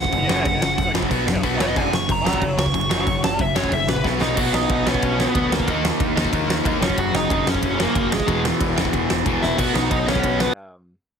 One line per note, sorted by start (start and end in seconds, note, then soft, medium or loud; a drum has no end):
0.00 0.11 F#2 medium
0.00 0.11 C#3 medium
0.00 0.91 F#5 loud
0.05 kick medium
0.12 0.26 F#1 loud
0.12 0.27 F#2 medium
0.12 0.27 C#3 medium
0.12 kick loud
0.12 crash medium
0.28 0.42 F#1 loud
0.28 0.44 F#2 medium
0.28 0.44 C#3 loud
0.28 0.45 F#3 loud
0.28 snare loud
0.45 0.59 F#1 medium
0.45 0.60 F#2 medium
0.45 0.60 C#3 medium
0.45 kick loud
0.45 crash medium
0.60 0.74 F#1 medium
0.60 0.76 F#2 medium
0.60 0.76 C#3 medium
0.60 snare loud
0.78 0.91 F#1 loud
0.78 0.93 F#2 medium
0.78 0.93 C#3 medium
0.78 kick loud
0.78 crash medium
0.93 1.07 F#1 medium
0.93 1.09 F#2 loud
0.93 1.10 C#3 loud
0.93 1.10 F#3 loud
0.93 snare loud
1.03 kick medium
1.11 1.24 B1 medium
1.11 1.26 B2 medium
1.11 1.26 F#3 medium
1.11 1.26 B3 medium
1.11 kick loud
1.11 crash medium
1.27 1.40 F#1 medium
1.27 1.42 B2 medium
1.27 1.42 F#3 medium
1.27 snare loud
1.35 kick medium
1.43 1.57 B1 medium
1.43 1.59 B2 medium
1.43 1.59 F#3 medium
1.43 1.59 B3 loud
1.43 kick loud
1.43 crash medium
1.59 1.72 F1 loud
1.59 1.75 B2 loud
1.59 1.75 F#3 loud
1.59 1.75 B3 loud
1.59 1.76 D#5 loud
1.59 snare loud
1.76 1.90 F#1 medium
1.76 1.91 F#2 loud
1.76 1.91 C#3 loud
1.76 1.92 F#3 loud
1.76 1.93 G#5 medium
1.76 kick loud
1.76 crash medium
1.92 2.06 F#1 medium
1.92 2.07 F#2 medium
1.92 2.07 C#3 medium
1.92 2.11 C#6 loud
1.92 snare loud
2.09 2.22 F#1 medium
2.09 2.23 F#2 medium
2.09 2.24 C#3 medium
2.09 2.42 A#5 loud
2.09 kick loud
2.09 crash medium
2.24 2.38 F#1 loud
2.24 2.40 F#2 medium
2.24 2.40 C#3 loud
2.24 2.40 F#3 loud
2.24 snare loud
2.34 kick medium
2.42 2.55 F#1 loud
2.42 2.56 F#2 medium
2.42 2.56 C#3 medium
2.42 kick loud
2.42 crash medium
2.57 2.71 C#2 medium
2.57 2.72 F#2 medium
2.57 2.72 C#3 medium
2.57 3.22 C#6 loud
2.57 snare loud
2.66 kick medium
2.74 2.88 F#1 medium
2.74 2.88 F#2 medium
2.74 2.89 C#3 medium
2.74 kick loud
2.74 crash medium
2.89 3.04 F#1 loud
2.89 3.05 F#2 loud
2.89 3.05 C#3 loud
2.89 3.06 F#3 loud
2.89 snare loud
3.07 3.20 F#1 loud
3.07 3.21 F#2 medium
3.07 3.21 C#3 medium
3.07 kick loud
3.07 crash medium
3.23 3.37 F#1 loud
3.23 3.37 F#2 medium
3.23 3.38 C#3 medium
3.23 3.39 A5 medium
3.23 snare loud
3.39 3.53 F#1 loud
3.39 3.54 F#2 medium
3.39 3.54 C#3 medium
3.39 3.56 E5 loud
3.39 kick loud
3.39 crash medium
3.55 3.69 F#1 medium
3.55 3.71 F#2 loud
3.55 3.71 C#3 loud
3.55 3.71 F#3 loud
3.55 3.73 C#5 loud
3.55 snare loud
3.64 kick loud
3.72 3.85 F#1 loud
3.72 3.87 F#2 medium
3.72 3.87 C#3 medium
3.72 3.88 E5 medium
3.72 kick loud
3.72 crash medium
3.87 4.05 A#1 medium
3.87 4.03 F#2 medium
3.87 4.03 C#3 medium
3.87 4.05 B4 loud
3.87 snare loud
3.96 kick medium
4.04 4.18 B1 medium
4.04 4.20 B2 medium
4.04 4.20 F#3 medium
4.04 4.20 B3 medium
4.04 kick loud
4.04 snare medium
4.20 4.34 B1 loud
4.20 4.36 B2 loud
4.20 4.36 F#3 medium
4.20 4.37 B3 loud
4.20 4.36 D#4 medium
4.20 4.38 D#5 loud
4.20 snare medium
4.37 4.48 B1 medium
4.37 4.85 B2 medium
4.37 4.87 F#3 loud
4.37 4.85 B3 loud
4.37 4.52 F#4 medium
4.37 4.54 F#5 medium
4.37 kick loud
4.37 crash loud
4.53 4.65 B1 loud
4.53 4.69 D#4 medium
4.53 4.70 D#5 medium
4.53 snare loud
4.69 4.81 B1 medium
4.69 4.85 D#4 medium
4.69 4.88 D#5 loud
4.69 kick loud
4.69 ride medium
4.86 4.97 B1 loud
4.86 5.33 B2 medium
4.86 5.35 F#3 loud
4.86 5.34 B3 loud
4.86 5.17 C#4 medium
4.86 5.19 C#5 loud
4.86 snare loud
4.94 kick medium
5.02 5.25 B1 loud
5.02 kick loud
5.02 ride medium
5.20 5.50 B3 medium
5.20 5.50 B4 loud
5.20 snare loud
5.34 5.67 D2 loud
5.34 5.66 B2 medium
5.34 5.68 F#3 medium
5.34 5.67 B3 medium
5.34 kick loud
5.34 ride medium
5.52 5.82 A#3 medium
5.52 5.83 A#4 medium
5.52 snare loud
5.60 kick medium
5.67 5.90 D#2 medium
5.67 6.15 D#3 loud
5.67 6.17 A#3 loud
5.67 6.14 D#4 loud
5.67 kick medium
5.67 ride medium
5.85 snare loud
6.00 6.11 D#2 loud
6.00 kick loud
6.00 ride medium
6.15 6.27 D#2 loud
6.15 6.63 D#3 medium
6.15 6.64 A#3 medium
6.15 6.64 D#4 loud
6.15 snare loud
6.25 kick medium
6.33 6.44 D#2 loud
6.33 kick loud
6.33 ride medium
6.48 6.59 D#2 medium
6.48 snare loud
6.64 6.76 D#2 loud
6.64 6.80 D#3 medium
6.64 6.81 A#3 medium
6.64 6.81 D#4 medium
6.64 kick loud
6.64 ride medium
6.79 6.91 F#1 loud
6.79 7.28 F#2 loud
6.79 7.29 C#3 loud
6.79 7.30 F#3 loud
6.79 6.97 C#4 medium
6.79 6.99 C#5 medium
6.79 snare loud
6.90 kick medium
6.98 7.09 F#1 loud
6.98 7.14 F#4 medium
6.98 7.15 F#5 loud
6.98 kick loud
6.98 ride medium
7.13 7.25 F#1 medium
7.13 7.30 D#4 medium
7.13 7.31 D#5 medium
7.13 snare loud
7.29 7.42 F#1 loud
7.29 7.77 F#2 loud
7.29 7.78 C#3 medium
7.29 7.77 F#3 loud
7.29 7.47 D#4 medium
7.29 kick loud
7.29 ride medium
7.33 7.49 D#5 medium
7.47 7.58 F#1 medium
7.47 7.78 C#4 medium
7.47 7.81 C#5 loud
7.47 snare loud
7.55 kick medium
7.63 7.85 F#1 loud
7.63 kick loud
7.63 ride medium
7.78 8.12 F#2 medium
7.78 8.11 C#3 medium
7.78 8.10 F#3 medium
7.78 8.11 A#3 medium
7.78 8.12 A#4 medium
7.78 snare loud
7.95 8.18 F#1 medium
7.95 kick loud
7.95 ride medium
8.12 8.43 G#3 medium
8.12 8.43 G#4 medium
8.12 snare loud
8.20 kick medium
8.27 8.50 E1 medium
8.27 8.75 E2 loud
8.27 8.76 B2 loud
8.27 8.75 E3 loud
8.27 kick loud
8.27 ride medium
8.45 snare loud
8.61 8.72 E1 loud
8.61 kick loud
8.61 ride medium
8.76 8.88 E1 medium
8.76 9.24 E2 medium
8.76 9.25 B2 medium
8.76 9.25 E3 loud
8.76 snare loud
8.85 kick medium
8.93 9.05 E1 medium
8.93 kick loud
8.93 ride medium
9.10 9.21 E1 medium
9.10 snare loud
9.25 9.37 E1 medium
9.25 9.57 E2 medium
9.25 9.56 B2 medium
9.25 9.58 E3 medium
9.25 kick loud
9.25 ride medium
9.43 9.54 E1 medium
9.43 9.58 E4 medium
9.43 9.57 E5 medium
9.43 snare medium
9.57 9.70 B1 medium
9.57 10.06 B2 medium
9.57 10.07 F#3 loud
9.57 10.05 B3 loud
9.57 9.73 F#4 medium
9.57 9.74 F#5 loud
9.57 kick loud
9.57 crash loud
9.57 ride medium
9.74 9.86 B1 loud
9.74 9.89 D#4 medium
9.74 9.89 D#5 loud
9.74 snare loud
9.90 10.02 B1 medium
9.90 10.06 D#4 medium
9.90 10.07 D#5 medium
9.90 kick loud
9.90 ride medium
10.06 10.18 B1 loud
10.06 10.54 B2 medium
10.06 10.54 F#3 medium
10.06 10.54 B3 loud
10.06 10.38 C#4 medium
10.06 10.40 C#5 loud
10.06 snare loud
10.15 kick loud
10.23 10.46 B1 loud
10.23 kick loud
10.23 ride medium
10.40 10.54 B3 medium
10.40 10.54 B4 loud
10.40 snare loud